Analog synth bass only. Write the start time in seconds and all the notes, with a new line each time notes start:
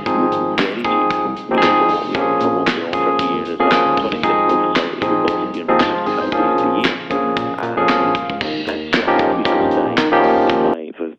0.06 G#1
0.32 G#1
0.84 A#1
1.25 C2
1.51 D#2
1.63 G#2
1.89 G#1
2.03 F1
2.15 A#1
2.41 A#1
2.93 G#1
3.34 D#2
3.60 F2
3.86 D#2
3.97 C#2
4.12 D#2
4.24 G#1
4.49 G#1
5.02 A#1
5.42 C2
5.69 D#2
5.80 G#2
6.06 G#1
6.21 F1
6.32 A#1
6.58 A#1
7.11 A#1
7.37 A#2
7.63 A#2
7.78 F2
7.89 C#2
8.03 A#1
8.30 C#2
8.41 D#2
8.67 D#2
9.19 F2
9.60 G2
9.86 A#2
9.98 D#3
10.24 D#2
10.38 A#1
10.49 D#2